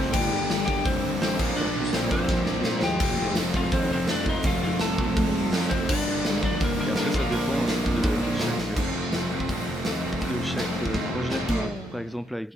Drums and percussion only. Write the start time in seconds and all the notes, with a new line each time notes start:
0.13 kick, crash
0.50 snare, open hi-hat
0.68 kick
0.85 kick, open hi-hat
1.22 snare, open hi-hat
1.39 kick, crash
1.93 snare, open hi-hat
2.11 kick
2.28 kick, snare
2.46 snare
2.64 snare
2.82 snare
3.00 kick, splash, crash
3.35 snare, open hi-hat
3.54 kick
3.72 kick, open hi-hat
4.08 snare, open hi-hat
4.26 kick
4.43 kick, open hi-hat
4.80 snare, open hi-hat
4.98 kick
5.17 kick, open hi-hat
5.53 snare, open hi-hat
5.71 kick
5.89 kick, crash
6.25 snare, open hi-hat
6.43 kick
6.61 kick, open hi-hat
6.96 snare, open hi-hat
7.14 kick
7.32 open hi-hat
7.68 snare, open hi-hat
7.86 kick
8.03 kick, open hi-hat
8.40 snare, open hi-hat
8.58 snare
8.76 kick, crash
9.13 snare, open hi-hat
9.40 kick
9.49 kick, open hi-hat
9.85 snare, open hi-hat
10.13 kick
10.21 kick, open hi-hat
10.58 snare, open hi-hat
10.86 kick
10.93 kick, snare
11.30 snare
11.48 kick, crash